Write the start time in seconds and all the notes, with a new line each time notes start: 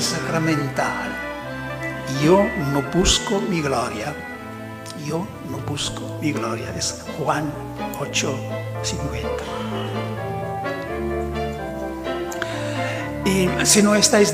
0.04 C2 G3 C4 E4 G4 G5
0.28 A3 A4
0.39 B3 B4
0.51 A3 A4
0.74 B1 B3 D4 E4 B4 G#5
1.21 D4 D5
1.44 C2 C4 C5 A5
1.68 D4 D5
1.80 E4 E5
1.90 C4 C5
2.14 D2 B3 D4 F4 D5 A5
2.37 E4 E5
2.61 F4 F5
2.84 D#2 A3 C4 C5
3.10 B3 B4
3.33 A3 A4
3.57 E2 G#3 B3 G#4 G#5
4.08 B3 B4
4.33 A1 A2 A3 C4 E4 A4 E5
4.41 A2
4.49 A2
4.56 A2
4.64 A2
4.73 A2
4.80 A2
4.88 A2
4.96 A2
5.04 A2
5.09 C2 A2 C4
5.20 A2
5.28 A2
5.35 A2 D4
5.44 A2
5.49 A2 E4
5.60 A2 D4 A4
5.68 A2
5.75 A2
5.84 A1 A2 E3 E4 C5 A5
6.09 E3 C5 A5
6.34 E3 A3 F4 C5 E5 A5
6.58 E1 E2 E3 E4 C5 A5
6.83 E3 D4 C5 A5
7.06 E3 A3 C4 C5 E5 A5
7.19 E4
7.30 B1 B2 G#3 D4 D5 G#5
7.54 G#3 D4 D5 G#5
7.78 G#3 C#4 B4 D5 G#5
7.92 B3
8.02 A1 A2 E3 C4 E5 A5
8.26 E3 E5 A5
8.49 E3 A3 C5 E5 A5
8.74 D2 F3 A4 D5 A5
8.99 F3 D5 A5
9.23 F3 A3 B4 D5 F5 A5
9.46 A1 A2 F3 A4 D5 A5
9.71 F3 G4 D5 A5
9.93 F3 A3 F4 D5 F5 A5
10.07 A4
10.16 E1 E2 G3 G4 C#5 E5
10.41 G3 G4 C#5 E5
10.63 G3 C#4 F#4 C#5 E5
10.77 E4
10.87 D2 A3 F4 D5 F5
11.10 A3 D5 F5
11.34 A3 D5 F5
11.57 C2 G3 E4 C5 G5
11.81 G3 C5 G5
12.05 G3 C4 F4 C5 E5 G5
12.28 A1 A2 F3 E4 C5 A5
12.51 F3 D4 C5 A5
12.75 F3 C4 C5 F5 A5
12.89 E4
12.98 D2 D3 F3 D4 B4 B5
13.22 F3 B4 B5
13.46 F3 B3 F4 B4 D5 F5 B5
13.69 G#1 G#2 E3 E4 B4 B5
13.93 E3 D4 B4 B5
14.17 E3 B3 G#4 B4 E5 B5